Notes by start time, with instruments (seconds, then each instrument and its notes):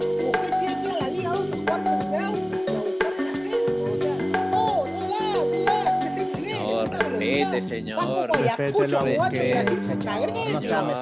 Already playing: analog synth bass G1
0.01 kalimba A#4, cabasa
0.19 kalimba E4, cabasa
0.34 kalimba F#5, cross-stick, cabasa
0.52 kalimba F#5
0.67 kalimba C#4, cabasa
0.86 kalimba G4, cabasa
1.00 analog synth bass G1, kalimba F#4, kick, cabasa
1.19 kalimba F#4, mid tom
1.33 kalimba G4, cabasa
1.53 analog synth bass G2, kalimba E4, kick, cabasa
1.67 kalimba F#5, cross-stick, cabasa
1.86 kalimba F#5
2.00 kalimba C#5, kick, cabasa
2.19 kalimba E4, cabasa
2.34 analog synth bass D1, kalimba F#4, cabasa
2.53 kalimba F#4, cross-stick, cabasa
2.67 analog synth bass D2, kalimba C#5, cabasa
2.85 kalimba F#4, cabasa
3.00 kalimba F#4, cross-stick, cabasa
3.19 kalimba C#4, cabasa
3.34 kalimba C#4, kick, cabasa
3.53 kalimba A#4, cabasa
3.67 analog synth bass F#1, kalimba F#4, kick, cabasa
3.86 kalimba F#4, mid tom
4.01 kalimba F#4, cabasa
4.19 analog synth bass F#2, kalimba E4, cross-stick, cabasa
4.34 kalimba F#5, cross-stick, cabasa
4.53 kalimba F#5, mid tom
4.68 kalimba C#5, kick, cabasa
4.86 kalimba E4, cabasa
5.01 kalimba F#4, cabasa
5.19 analog synth bass F#1, kalimba F#4, cabasa
5.34 kalimba A#4, cabasa
5.53 kalimba E4, cabasa
5.67 kalimba F#5, cross-stick, cabasa
5.86 kalimba F#5
6.01 kalimba C#4, cabasa
6.19 kalimba F#4, cabasa
6.34 analog synth bass F#1, kick, cabasa
6.53 mid tom
6.68 cabasa
6.86 analog synth bass F#2, kick, cabasa
7.00 cross-stick, cabasa
7.34 kick, cabasa
7.53 cabasa
7.67 analog synth bass E1, cabasa
7.87 cabasa
8.01 analog synth bass C#2, cabasa
8.20 cabasa
8.34 cross-stick, cabasa
8.67 kick, cabasa
8.87 cabasa
9.01 analog synth bass G1, kick, cabasa
9.19 mid tom
9.35 cabasa
9.53 analog synth bass G2, cross-stick, cabasa
9.67 cross-stick, cabasa
9.86 mid tom
10.01 kick, cabasa
10.20 cabasa
10.35 cabasa
10.53 analog synth bass G1, cabasa
10.68 cabasa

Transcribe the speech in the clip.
Busquets tiene que ir a la Liga 2 a jugar con Grau y a buscar el ascenso. O sea, no, no da, no da. Que ese nivel, Señor, que esa respete, velocidad. señor. A jugando Busquets, señor. No sea Señor.